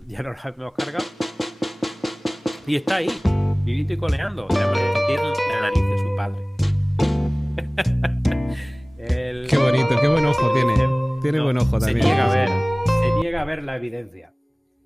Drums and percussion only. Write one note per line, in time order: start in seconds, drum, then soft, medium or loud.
0.78 snare medium
0.98 snare medium
1.20 snare medium
1.40 snare medium
1.62 snare medium
1.83 snare medium
2.04 snare medium
2.25 snare medium
2.46 snare medium
2.88 snare medium
3.08 snare medium
3.26 kick medium
3.26 closed hi-hat medium
4.08 kick medium
4.08 closed hi-hat medium
4.51 snare medium
4.51 closed hi-hat medium
5.35 closed hi-hat medium
5.75 kick medium
5.75 closed hi-hat medium
6.59 snare soft
6.59 closed hi-hat soft
7.00 snare medium
7.00 closed hi-hat medium
7.84 closed hi-hat medium
8.25 kick medium
8.25 closed hi-hat medium
9.09 kick medium
9.09 closed hi-hat medium
9.50 snare medium
9.50 closed hi-hat medium
10.33 closed hi-hat medium
10.76 kick medium
10.76 closed hi-hat medium
11.60 closed hi-hat medium
12.02 snare medium
12.02 closed hi-hat medium
12.86 closed hi-hat medium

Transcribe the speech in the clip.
Ya no lo habíamos cargado. Y está ahí. vivito y coleando. Y además dice, tiene la nariz de su padre. El Qué bonito, qué buen ojo tiene. dice, Tiene no, buen ojo también. Se niega, a este ver, señor. se niega a ver la evidencia.